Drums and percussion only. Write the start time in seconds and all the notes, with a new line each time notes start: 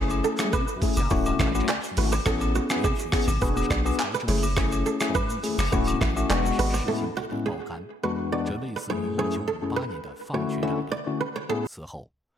0.10 high agogo, shaker
0.24 shaker
0.39 finger snap, cross-stick, shaker
0.53 kick, high agogo, shaker
0.68 shaker
0.82 kick, open hi-hat, shaker
0.96 high agogo, shaker
1.10 kick, shaker
1.25 high agogo, shaker
1.39 finger snap, kick, cross-stick, shaker
1.55 high agogo, shaker
1.68 clap, low woodblock, shaker
1.83 shaker
1.97 open hi-hat, shaker
2.12 high agogo, shaker
2.26 finger snap, kick, cross-stick, shaker
2.41 high agogo, shaker
2.55 shaker
2.70 finger snap, cross-stick, shaker
2.84 kick, high agogo, shaker
2.99 shaker
3.12 finger snap, kick, cross-stick, open hi-hat, shaker
3.28 high agogo, shaker
3.41 kick, shaker
3.56 high agogo, shaker
3.70 finger snap, kick, cross-stick, shaker
3.86 high agogo, shaker
3.99 clap, low woodblock, shaker
4.15 shaker
4.28 open hi-hat, shaker
4.43 high agogo, shaker
4.57 finger snap, kick, cross-stick, shaker
4.72 high agogo, shaker
4.86 shaker
5.00 finger snap, cross-stick, shaker
5.15 kick, high agogo, shaker
5.29 shaker
5.44 open hi-hat, shaker
5.59 finger snap, cross-stick, high agogo, shaker
5.72 kick, shaker
5.87 high agogo, shaker
6.01 finger snap, kick, cross-stick, shaker
6.17 high agogo, shaker
6.30 clap, low woodblock, shaker
6.45 shaker
6.59 open hi-hat, shaker
6.74 high agogo, shaker